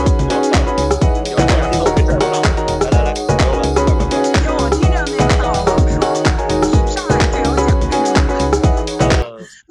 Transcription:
Already playing: C#2 C#4 D#4 F#4 G#4 B4 C#5 F#5 B5
0.06 kick, closed hi-hat, tambourine, cabasa
0.19 C#2, open hi-hat, high conga, cabasa
0.30 C#4 F#4 G#4 B4 C#5 G#5, open hi-hat, tambourine
0.43 closed hi-hat, tambourine, cabasa
0.54 C#2, kick, clap, closed hi-hat, cabasa
0.67 C#4 F#4 G#4 B4 C#5 B5, cabasa
0.78 C#2, open hi-hat, tambourine
0.90 cross-stick, closed hi-hat, tambourine, cabasa
1.01 E1 E3 E4 G#4 B4 D#5 F#5, kick, closed hi-hat, tambourine, cabasa
1.15 cabasa
1.25 open hi-hat, tambourine
1.38 B1 E3 E4 G#4 B4 D#5 F#5, clap, tambourine, high conga, cabasa
1.49 kick, clap, closed hi-hat, tambourine, cabasa
1.62 E3 E4 G#4 B4 D#5 F#5, cabasa
1.72 D#1, open hi-hat, tambourine
1.86 D#3 D#4 F#4 A#4 C#5 A#5, cross-stick, closed hi-hat, tambourine, cabasa
1.96 kick, closed hi-hat, tambourine, cabasa
2.10 D#1, high conga, cabasa
2.21 D#3 D#4 F#4 A#4 C#5 F#5, cross-stick, open hi-hat, tambourine
2.34 open hi-hat, tambourine, cabasa
2.44 D#1, kick, clap, closed hi-hat, cabasa
2.57 D#3 D#4 F#4 A#4 C#5 A#5, closed hi-hat, cabasa
2.68 D#1, open hi-hat, tambourine
2.81 cross-stick, closed hi-hat, tambourine, cabasa
2.92 G#1 G#3 D#4 F#4 A#4 B4 D#5 G#5, kick, closed hi-hat, tambourine, cabasa
3.05 cabasa
3.15 open hi-hat, tambourine
3.29 D#1 G#3 F#4 A#4 B4 D#5 G#5, tambourine, high conga, cabasa
3.40 kick, clap, closed hi-hat, cabasa
3.53 C#4 F#4 A#4 B4 D#5 G#5, cabasa
3.63 C#2, open hi-hat, tambourine
3.75 C#4 F#4 G#4 B4 C#5 B5, cross-stick, closed hi-hat, tambourine, cabasa
3.87 kick, closed hi-hat, tambourine, cabasa
4.00 C#2, open hi-hat, high conga, cabasa
4.11 C#4 F#4 G#4 B4 C#5 G#5, open hi-hat, tambourine
4.18 C#5 F#5
4.24 closed hi-hat, tambourine, cabasa
4.35 C#2, kick, clap, closed hi-hat, cabasa
4.48 C#4 F#4 G#4 B4 C#5 B5, cabasa
4.59 C#2, open hi-hat, tambourine
4.72 cross-stick, closed hi-hat, tambourine, cabasa
4.82 E1 E3 E4 G#4 B4 D#5 F#5, kick, closed hi-hat, cabasa
4.96 cabasa
5.06 open hi-hat, tambourine
5.19 B1 E3 E4 G#4 B4 D#5 F#5, clap, tambourine, high conga, cabasa
5.30 kick, clap, closed hi-hat, cabasa
5.43 E3 E4 G#4 B4 D#5 F#5, cabasa
5.54 D#1, open hi-hat, tambourine
5.67 D#3 D#4 F#4 A#4 C#5 A#5, cross-stick, closed hi-hat, tambourine, cabasa
5.78 kick, closed hi-hat, cabasa
5.90 D#1, high conga, cabasa
6.01 D#3 D#4 F#4 A#4 C#5 F#5, cross-stick, open hi-hat, tambourine
6.15 open hi-hat, tambourine, cabasa
6.25 D#1, kick, clap, closed hi-hat, cabasa
6.38 D#3 D#4 F#4 A#4 C#5 G#5, closed hi-hat, cabasa
6.49 D#1 G#3 D#4 F#4 A#4 C#5 G#5, open hi-hat, tambourine
6.61 cross-stick, closed hi-hat, tambourine, cabasa
6.73 G#1 G#3 F#4 A#4 B4 D#5 G#5, kick, closed hi-hat, tambourine, cabasa
6.87 cabasa
6.97 open hi-hat, tambourine
7.10 D#1 G#3 F#4 A#4 B4 D#5 G#5, tambourine, high conga, cabasa
7.21 kick, clap, closed hi-hat, cabasa
7.33 C#4 F#4 A#4 B4 D#5 G#5, cabasa
7.44 C#2, open hi-hat, tambourine
7.57 C#4 F#4 G#4 B4 C#5 B5, cross-stick, closed hi-hat, tambourine, cabasa
7.68 kick, closed hi-hat, tambourine, cabasa
7.81 C#2, open hi-hat, high conga, cabasa
7.91 C#4 F#4 G#4 B4 C#5 G#5, open hi-hat, tambourine
8.05 closed hi-hat, tambourine, cabasa
8.16 C#2, kick, clap, closed hi-hat, cabasa
8.29 C#4 F#4 G#4 B4 C#5 B5, cabasa
8.39 C#2, open hi-hat, tambourine
8.53 cross-stick, closed hi-hat, tambourine, cabasa
8.63 E1 E3 E4 G#4 B4 D#5 F#5, kick, closed hi-hat, tambourine, cabasa
8.77 cabasa
8.87 open hi-hat, tambourine
9.00 B1 E3 E4 G#4 B4 D#5 F#5, clap, tambourine, high conga, cabasa
9.11 kick, clap, closed hi-hat, tambourine, cabasa

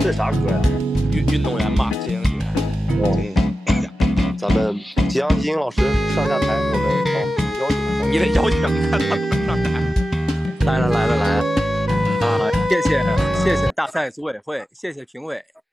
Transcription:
Already playing: G#1
0.00 E3 B3 D#4 G#4 E5, snare, hi-hat pedal, ride
0.16 muted clean electric guitar stroke, ride
0.31 C#3 F#3 B3 E4 G#4 F#5, muted clean electric guitar stroke, hi-hat pedal, low conga
0.48 B3 D#4 G#4, ride, high conga
0.64 C#2 C#3 E3 F#3 B3 D#4 E4 G#4, kick, hi-hat pedal, ride
0.79 muted clean electric guitar stroke, muted slap bass stroke, ride
0.95 G#1, muted clean electric guitar stroke, snare, hi-hat pedal
1.12 ride, high conga
1.28 C#2, muted clean electric guitar stroke, snare, hi-hat pedal, ride
1.44 B3 D#4 G#4, muted slap bass stroke, snare, ride
1.59 C#2 E3 B3 D#4 G#4, hi-hat pedal, low conga
1.76 muted clean electric guitar stroke, kick, snare, ride
1.91 E3 B3 D#4 G#4, hi-hat pedal, ride
2.07 muted clean electric guitar stroke, muted slap bass stroke, ride, high conga
2.24 C#2, muted clean electric guitar stroke, kick, hi-hat pedal
2.40 G#1, ride
2.55 E3 B3 D#4 G#4, snare, hi-hat pedal, ride
2.72 muted clean electric guitar stroke, ride
2.88 C#3 F#3 B3 E4 A#4, muted clean electric guitar stroke, hi-hat pedal, low conga
3.04 B3 D#4 G#4, ride, high conga
3.36 C#2 G#3 B3 C#4 E4, kick, snare, high conga
3.68 C#2 G#3 B3 C#4 E4, kick, snare, high conga
4.00 C#2 G#3 B3 C#4 E4, kick, snare, high conga
4.16 C#2 G#3 B3 C#4 E4, kick, snare, high conga
4.48 C#2 G#3 B3 C#4 E4, kick, snare, high conga
4.97 C#2 G#3 B3 C#4 E4, kick, snare, high conga
5.29 C#2 G#3 B3 C#4 E4, kick, snare, high conga
5.77 C#2 D#3 G#3 C#4 F#4 G#4 A#4, kick, ride
5.94 G#1, kick, snare
6.09 D#3 G#3 C#4 F#4 G#4, hi-hat pedal, ride
6.26 C#5, ride
6.42 C#2, snare, ride
6.73 C#2 B4, hi-hat pedal, ride, high conga, low conga
6.89 C#3, ride, high conga
7.05 C#3 A#4, ride
7.23 low conga
7.36 C#2 G#4, hi-hat pedal, ride, high conga
7.54 ride
7.69 C#2, snare, ride
7.88 high conga
8.02 A#4, hi-hat pedal, ride, low conga
8.19 ride, high conga
8.33 D#2 E3 A#3 C#4 D#4 G4, kick, ride
8.51 D#2, kick, snare
8.66 E3 A#3 C#4 D#4 G4 A#4, hi-hat pedal, ride
8.83 ride
8.99 G2, snare, ride
9.32 C#2, hi-hat pedal, ride, high conga, low conga
9.48 A#1, high conga
9.64 D#2, ride
9.81 low conga
9.96 kick, hi-hat pedal, ride, high conga
10.12 D#2, ride
10.28 snare, ride
10.45 high conga
10.60 G#1 D#3 G#3 C#4 F#4 A#4, kick, hi-hat pedal, ride, low conga
10.78 high conga
10.90 G#4, ride
11.09 D#2
11.24 D#3 G#3 C#4 F#4 B4, hi-hat pedal, ride
11.39 C#5, ride
11.57 G#1, snare, ride
11.73 snare
11.88 G#1 B4, hi-hat pedal, ride, high conga, low conga
12.05 G#2, ride, high conga
12.20 G#2 A#4, ride
12.38 low conga
12.52 G#1 B4, hi-hat pedal, ride, high conga
12.70 muted slap bass stroke, ride
12.85 G#1, snare, ride
13.03 high conga
13.17 F#1 D#3 G#3 C#4 F#4 A#4 C#5, kick, snare, hi-hat pedal, ride, low conga
13.34 ride, high conga
13.49 ride
13.66 F#1

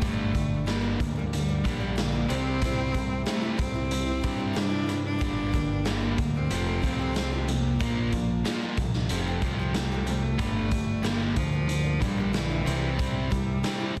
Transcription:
Already playing: A3
0.01 G1 G2 D3 G3 D4, kick, closed hi-hat
0.33 G1 G2 D3 G3 D4, kick, closed hi-hat
0.66 G2 D3 G3 A#3 D4, snare, closed hi-hat
0.82 G3 A#3 D4
0.99 D2 G2 D3, muted steel-string acoustic guitar stroke, kick, closed hi-hat
1.16 G3 A#3 D4
1.33 G2 D3 G3, closed hi-hat
1.49 G3 A#3 D4
1.64 A#1 G2 D3 G3 A#3 D4, kick, closed hi-hat
1.80 G3 A#3 D4
1.96 G2 D3 G3 A#3 D4, snare, closed hi-hat
2.12 G3 A#3 D4
2.29 C2 C3 G3 C4 E4, closed hi-hat
2.62 C3 G3 C4 E4, kick, closed hi-hat
2.94 C2 C3 G3 C4 E4, kick, closed hi-hat
3.26 C3 G3 A3 C4 E4, snare, closed hi-hat
3.42 G3 C4 E4
3.58 C2 C3 G3 C4, muted steel-string acoustic guitar stroke, kick, closed hi-hat
3.74 G3 C4 E4
3.91 C3 G3, closed hi-hat
4.06 G3 C4 E4
4.21 G2 C3 G3 C4 E4, kick, closed hi-hat
4.38 G3 C4 E4
4.53 C3 G3 C4 E4, snare, closed hi-hat
4.58 D4
4.70 G3 C4 E4
4.86 C3 G3 C4 E4, closed hi-hat
5.06 D4
5.19 G1 G2 D3 G3 A#3 D4, kick, closed hi-hat
5.52 G1 G2 D3 G3 A#3 D4, kick, closed hi-hat
5.85 G2 D3 G3 A#3 D4, snare, closed hi-hat
6.01 G3 A#3 D4
6.18 D2 G2 D3, muted steel-string acoustic guitar stroke, kick, closed hi-hat
6.34 G3 A#3 C4 D4
6.50 F1 F2 C3 F3 A3 C4 G4, closed hi-hat
6.65 A3 C4 G4
6.82 C2 F2 C3 F3 A3 C4 G4, kick, closed hi-hat
6.99 A3 C4 G4
7.15 F2 C3 F3 A3 C4 G4, snare, closed hi-hat
7.32 C4 G4
7.47 F2 C3 F3 A#3 C4 G4, closed hi-hat
7.79 A#1 A#2 F3 A#3 D4 F4, kick, closed hi-hat
8.12 A#1 A#2 F3 A#3 D4 F4, kick, closed hi-hat
8.45 A#2 F3 A#3 D4 F4, snare, closed hi-hat
8.62 A#3 D4 F4
8.77 C2 A#2 F3, muted steel-string acoustic guitar stroke, kick, closed hi-hat
8.94 A#3 D4 F4, snare
9.09 F1 F2 C3 F3 A3 C4, closed hi-hat
9.14 G4
9.28 A3 C4 G4
9.42 C2 F2 C3 F3 A3 C4, kick, closed hi-hat
9.46 G4
9.59 A3 C4 G4
9.74 F2 C3 F3 G3 A3 C4, snare, closed hi-hat
9.79 G4
9.92 A3 C4 G4
10.06 F2 C3 F3 A3 C4 G4, closed hi-hat
10.23 A3
10.39 G1 G2 D3 G3 D4, kick, closed hi-hat
10.71 G1 G2 D3 G3 D4, kick, closed hi-hat
11.03 G2 D3 G3 A#3 D4, snare, closed hi-hat
11.19 G3 A#3 D4
11.35 D2 G2 D3 F3, muted steel-string acoustic guitar stroke, kick, closed hi-hat
11.52 G3 A#3 D4
11.67 G2 D3, closed hi-hat
11.84 G3 A#3 D4
12.00 A#1 G2 D3 G3 A#3, kick, closed hi-hat
12.04 D4
12.17 G3 A#3 D4
12.33 G2 D3 E3 G3 A#3 D4, snare, closed hi-hat
12.50 G3 A#3 D4
12.66 C2 C3 G3 C4 E4, closed hi-hat
12.99 C3 G3 C4 E4, kick, closed hi-hat
13.30 C2 C3 G3 C4 E4, kick, closed hi-hat
13.63 C3 G3 C4 E4, snare, closed hi-hat
13.80 G3 C4 E4
13.96 C3 G3, muted steel-string acoustic guitar stroke, kick

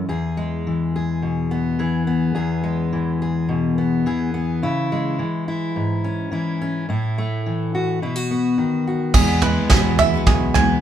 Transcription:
Already playing: E3
0.08 E2 G#4
0.37 G#3
0.67 E3
0.96 G#4
1.22 B2
1.51 B3
1.79 E3 G#4
2.07 B3
2.35 E2 G#4
2.64 G#3
2.93 E3
3.22 G#4
3.49 B2
3.78 B3
4.06 E3 G#4
4.34 B3
4.62 C#3 E4
4.92 G#3
5.19 E3
5.48 E4
5.76 G#2
6.04 C#4
6.31 E3 E4
6.62 C#4
6.89 A2 E4
7.18 A3
7.46 E3
7.75 F#4
8.02 B2 E4
8.16 F#4
8.31 B3
8.58 D#3
8.87 F#4
9.14 E2 B2 E3 G#3 B3 E4 G#4, kick, floor tom, crash
9.42 E3 G#3 B3 E4 B4, floor tom
9.70 E2 B2 E3 G#3 B3 E4 F#4 G#4, kick, snare, floor tom
9.99 E3 G#3 B3 E4 E5, floor tom
10.14 E3 G#3 B3 E4
10.27 B1 B2 G#4, kick, floor tom
10.54 E3 G#3 B3 E4 G#5, floor tom

